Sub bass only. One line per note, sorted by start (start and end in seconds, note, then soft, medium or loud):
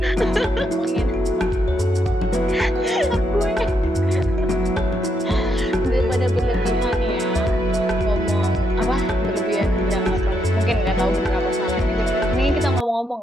0.06 0.37 F#1 loud
0.44 0.54 F#1 medium
0.98 1.32 F#1 loud
1.41 1.73 F#1 medium
1.79 2.13 F#2 medium
2.22 2.54 F#1 loud
2.60 2.70 F#1 medium
3.14 3.48 F#1 loud
3.57 3.89 F#1 medium
3.96 4.29 F#2 medium
4.39 4.70 F#1 loud
4.77 4.86 F#1 medium
5.31 5.64 F#1 medium
5.73 6.05 F#1 medium
6.12 6.45 F#2 medium
6.55 6.86 F#1 loud
6.93 7.03 F#1 medium
7.47 7.80 F#1 medium
7.90 8.21 F#1 medium
8.28 8.61 F#2 medium
8.71 9.02 F#1 loud
9.09 9.19 F#1 medium
9.63 9.96 F#1 medium
10.06 10.38 F#1 medium
10.44 10.78 F#2 medium
10.87 11.18 F#1 loud
11.25 11.35 F#1 medium
11.79 12.13 F#1 loud
12.22 12.54 F#1 medium
12.61 12.80 F#2 medium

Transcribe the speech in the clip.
kita ngomongin gue. daripada berlebihan ya ngomong apa berlebihan beranggapan mungkin nggak tahu bener apa salahnya daripada ini kita ngomong-ngomong